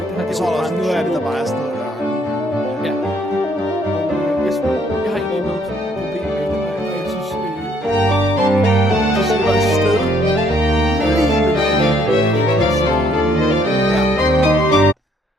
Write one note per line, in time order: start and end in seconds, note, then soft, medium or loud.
0.00 0.13 F#2 soft
0.00 0.17 G3 medium
0.00 0.89 A3 soft
0.00 0.90 C4 soft
0.00 0.90 D4 soft
0.00 0.13 A4 soft
0.00 0.13 C5 medium
0.00 0.14 D5 soft
0.14 0.22 F#2 medium
0.14 0.39 F#2 soft
0.14 0.44 A3 medium
0.14 0.40 A4 medium
0.14 0.39 C5 soft
0.14 0.40 D5 soft
0.40 0.48 F#2 medium
0.40 0.66 F#2 soft
0.40 0.71 A#3 medium
0.40 0.65 A4 medium
0.40 0.66 C5 medium
0.40 0.65 D5 soft
0.66 0.74 F#2 soft
0.66 0.92 F#2 soft
0.66 0.96 A3 medium
0.66 0.93 A4 soft
0.66 0.94 C5 soft
0.66 0.93 D5 soft
0.92 1.01 G2 medium
0.92 1.18 G2 soft
0.92 1.43 A#3 soft
0.92 1.08 A#3 medium
0.92 1.44 D4 soft
0.92 1.18 G4 soft
0.92 1.19 A#4 soft
0.92 1.18 D5 soft
1.10 1.23 C4 medium
1.19 1.27 G2 soft
1.19 1.45 G2 soft
1.19 1.49 A#3 medium
1.19 1.45 G4 soft
1.19 1.46 A#4 soft
1.19 1.45 D5 soft
1.43 1.54 A2 medium
1.43 1.70 A2 soft
1.43 2.99 A3 soft
1.43 1.81 C4 medium
1.43 3.00 D4 soft
1.43 1.71 F#4 medium
1.43 1.73 A4 medium
1.43 1.70 D5 medium
1.71 1.97 A2 soft
1.71 1.81 A2 medium
1.71 1.98 F#4 soft
1.71 1.97 A4 soft
1.71 1.97 D5 medium
1.98 2.23 A2 medium
1.98 2.08 A2 medium
1.98 2.42 D4 medium
1.98 2.25 F#4 soft
1.98 2.24 A4 medium
1.98 2.24 D5 soft
2.25 2.34 A2 medium
2.25 2.50 A2 soft
2.25 2.51 F#4 soft
2.25 2.51 A4 soft
2.25 2.49 D5 soft
2.40 2.53 D#4 medium
2.50 2.60 A2 medium
2.50 2.76 A2 soft
2.50 2.64 D4 medium
2.50 2.76 F#4 medium
2.50 2.76 A4 soft
2.50 2.76 D5 soft
2.65 2.78 C4 medium
2.77 2.86 A2 medium
2.77 3.03 A2 soft
2.77 3.05 D4 medium
2.77 3.04 F#4 soft
2.77 3.04 A4 soft
2.77 3.02 D5 soft
3.03 3.13 G2 medium
3.03 3.29 G2 soft
3.03 4.07 A#3 soft
3.03 4.07 D4 soft
3.03 3.46 G4 medium
3.03 3.28 G4 medium
3.03 3.28 A#4 medium
3.03 3.29 D5 medium
3.29 3.39 G2 medium
3.29 3.55 G2 soft
3.29 3.55 G4 medium
3.29 3.56 A#4 soft
3.29 3.55 D5 soft
3.45 3.58 D#4 medium
3.56 3.66 G2 medium
3.56 3.82 G2 medium
3.56 3.72 D4 medium
3.56 3.82 G4 medium
3.56 3.83 A#4 medium
3.56 3.81 D5 medium
3.71 3.84 F4 medium
3.82 4.08 G2 soft
3.82 3.93 G2 medium
3.82 4.09 D#4 medium
3.82 4.10 G4 soft
3.82 4.10 A#4 medium
3.82 4.08 D5 medium
4.09 4.19 D2 medium
4.09 4.35 D2 soft
4.09 4.61 C4 soft
4.09 4.62 D4 soft
4.09 4.62 D4 medium
4.09 4.35 F#4 medium
4.09 4.36 C5 medium
4.09 4.36 D5 soft
4.36 4.46 D2 medium
4.36 4.61 D2 soft
4.36 4.63 F#4 soft
4.36 4.63 C5 soft
4.36 4.63 D5 soft
4.62 4.72 D#2 medium
4.62 4.88 D#2 soft
4.62 5.66 A#3 soft
4.62 4.79 C4 medium
4.62 5.67 D#4 soft
4.62 4.89 G4 medium
4.62 4.88 A#4 medium
4.62 4.89 G5 medium
4.77 4.88 A#3 medium
4.89 4.98 D#2 soft
4.89 5.14 D#2 medium
4.89 5.14 A3 medium
4.89 5.16 G4 medium
4.89 5.15 A#4 soft
4.89 5.15 G5 soft
5.15 5.24 D#2 medium
5.15 5.41 D#2 medium
5.15 5.21 G3 medium
5.15 5.42 G4 medium
5.15 5.43 A#4 medium
5.15 5.42 G5 medium
5.30 5.44 F3 medium
5.43 5.52 D#2 soft
5.43 5.68 D#2 soft
5.43 5.69 G3 medium
5.43 5.70 G4 soft
5.43 5.70 A#4 medium
5.43 5.67 G5 soft
5.68 5.78 C2 soft
5.68 5.95 A3 medium
5.68 6.20 C4 soft
5.68 6.22 D#4 soft
5.68 5.95 A4 soft
5.68 5.96 D#5 soft
5.68 5.96 G5 soft
5.95 6.05 C2 soft
5.95 6.22 G3 medium
5.95 6.23 A4 soft
5.95 6.23 D#5 soft
5.95 6.24 G5 soft
6.21 6.31 D2 medium
6.21 6.48 D2 soft
6.21 6.79 G3 medium
6.21 7.79 A3 soft
6.21 7.80 D4 soft
6.21 6.50 A4 soft
6.21 6.50 D5 soft
6.21 6.50 F#5 soft
6.50 6.58 D2 medium
6.50 6.75 D2 soft
6.50 6.77 A4 soft
6.50 6.77 D5 soft
6.50 6.76 F#5 soft
6.77 7.01 D2 soft
6.77 6.86 D2 soft
6.77 7.58 F#3 medium
6.77 7.04 A4 soft
6.77 7.02 D#5 medium
6.77 7.02 F#5 soft
7.03 7.28 D2 soft
7.03 7.14 D2 soft
7.03 7.31 A4 soft
7.03 7.31 D5 medium
7.03 7.28 F#5 soft
7.30 7.55 D2 soft
7.30 7.39 D2 soft
7.30 7.57 A4 soft
7.30 7.54 F#5 soft
7.30 7.58 A5 medium
7.56 7.82 D2 soft
7.56 7.66 D2 soft
7.56 7.84 A4 soft
7.56 7.83 F#5 medium
7.56 7.84 F#5 medium
7.81 8.34 G1 medium
7.81 8.34 G2 medium
7.81 8.86 A#3 soft
7.81 8.09 A#3 medium
7.81 8.86 D4 soft
7.81 8.09 G5 medium
7.81 8.09 A#5 medium
7.85 8.34 G4 medium
8.11 8.39 D4 medium
8.11 8.38 A#5 medium
8.11 8.38 D6 medium
8.37 8.90 G2 medium
8.37 8.86 G3 medium
8.37 8.90 G3 medium
8.37 8.66 C4 medium
8.37 8.91 D4 medium
8.37 8.46 A5 medium
8.37 8.46 C6 medium
8.64 8.90 A#3 medium
8.64 8.91 G5 medium
8.64 8.73 A#5 loud
8.86 9.39 C4 medium
8.86 9.40 F#4 medium
8.90 9.40 D2 medium
8.90 9.43 D2 medium
8.90 9.02 A3 medium
8.90 9.44 F#4 medium
8.90 9.17 F#5 medium
8.90 9.17 A5 medium
9.16 9.23 G3 medium
9.16 9.30 D#5 medium
9.16 9.30 G5 medium
9.30 9.36 A3 medium
9.30 9.35 F#5 medium
9.30 9.44 A5 medium
9.39 9.93 A#3 medium
9.39 9.73 A#3 medium
9.39 9.93 D4 medium
9.39 10.98 G4 medium
9.39 9.69 A#5 loud
9.43 9.96 G1 medium
9.43 9.92 G2 medium
9.43 9.96 G2 medium
9.43 11.00 G4 medium
9.43 9.70 G5 medium
9.68 9.96 D#3 medium
9.68 9.96 C5 medium
9.68 9.95 D#5 loud
9.96 10.49 F1 medium
9.96 10.46 F2 medium
9.96 10.49 F2 medium
9.96 10.24 F3 medium
9.96 10.23 D5 medium
9.96 10.23 F5 medium
10.23 10.38 G3 medium
10.23 10.36 D#5 medium
10.23 10.36 G5 loud
10.36 10.49 A3 medium
10.36 10.49 F5 medium
10.36 10.43 A5 medium
10.49 11.02 D#2 medium
10.49 10.99 D#2 medium
10.49 11.02 D#2 medium
10.49 11.04 A#3 medium
10.49 11.02 G5 medium
10.49 11.01 A#5 medium
10.98 12.03 A3 medium
10.98 12.03 D4 medium
10.98 12.04 A4 medium
10.98 12.06 A4 medium
11.03 11.54 D2 medium
11.03 11.52 D2 medium
11.03 11.55 D2 medium
11.03 11.28 F3 medium
11.03 11.29 D5 medium
11.03 11.30 F5 medium
11.28 11.57 A3 medium
11.28 11.56 F5 medium
11.28 11.37 A5 loud
11.54 12.07 D2 medium
11.54 12.07 D3 medium
11.54 12.04 D3 medium
11.54 11.79 G3 medium
11.54 11.81 D#5 medium
11.54 11.81 G5 loud
11.80 11.92 F3 medium
11.80 11.89 D5 medium
11.80 12.08 F5 medium
12.04 12.20 E3 medium
12.04 12.56 A3 medium
12.04 12.58 C#4 medium
12.04 12.59 G4 medium
12.08 12.60 A1 medium
12.08 12.60 A2 medium
12.08 12.57 A2 medium
12.08 12.61 G4 medium
12.08 12.34 C#5 medium
12.08 12.34 E5 medium
12.33 12.48 D3 medium
12.33 12.47 A#4 medium
12.33 12.39 D5 medium
12.47 12.60 E3 medium
12.47 12.61 C#5 medium
12.47 12.53 E5 loud
12.57 13.13 D2 medium
12.57 12.86 F3 medium
12.57 13.10 A3 medium
12.57 14.14 D4 medium
12.57 14.14 F4 medium
12.57 12.87 D5 medium
12.57 12.68 F5 loud
12.61 13.10 D2 medium
12.61 13.64 F4 medium
12.86 13.15 C3 medium
12.86 13.10 A4 medium
12.86 12.94 C5 medium
13.12 13.62 D#2 medium
13.12 13.65 D#2 medium
13.12 13.41 D3 medium
13.12 13.20 A4 medium
13.12 13.38 D5 medium
13.37 13.54 D#3 medium
13.37 13.52 C5 medium
13.37 13.52 D#5 loud
13.51 13.66 F3 medium
13.51 13.65 D5 medium
13.51 13.66 F5 loud
13.65 14.18 C2 medium
13.65 14.21 G3 medium
13.65 14.18 A4 medium
13.65 14.18 D#5 medium
13.65 14.17 G5 medium
14.16 14.68 D#2 medium
14.16 14.93 C4 medium
14.16 14.44 C4 loud
14.16 14.93 G4 medium
14.16 14.46 G5 medium
14.16 14.26 C6 loud
14.43 14.57 D#4 loud
14.43 14.71 C6 medium
14.43 14.51 D#6 loud
14.70 14.93 G1 medium
14.70 14.93 G2 medium
14.70 14.93 D4 loud
14.70 14.93 A#5 loud
14.70 14.80 D6 loud